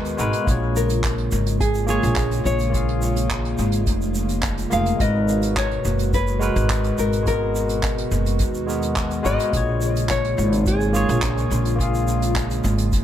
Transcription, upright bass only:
Already playing: D#2
0.19 G#1
0.47 A#1
1.32 G#1
2.03 A#1
2.45 A#1
3.59 G#1
3.87 F1
4.72 F1
5.00 G#1
5.85 F#1
6.56 G#1
6.98 G#1
8.12 F#1
8.40 D#2
9.25 G#1
9.53 A#1
10.38 G#1
11.09 A#1
11.51 A#1
12.64 G#1
12.93 F1

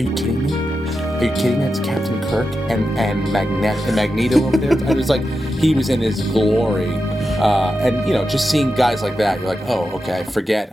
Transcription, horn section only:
0.51 A#4
0.93 G4 A#4 D#5
1.83 G4 A#4 C#5
2.76 D#4 G4 C5
6.21 D#5

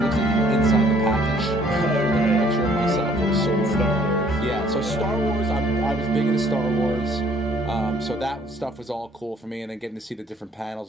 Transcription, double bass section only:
0.12 D2
0.63 D2
1.13 D2
1.62 D2
2.12 D2
2.63 D2
3.16 D2
3.71 D2
4.28 D2
4.89 D2

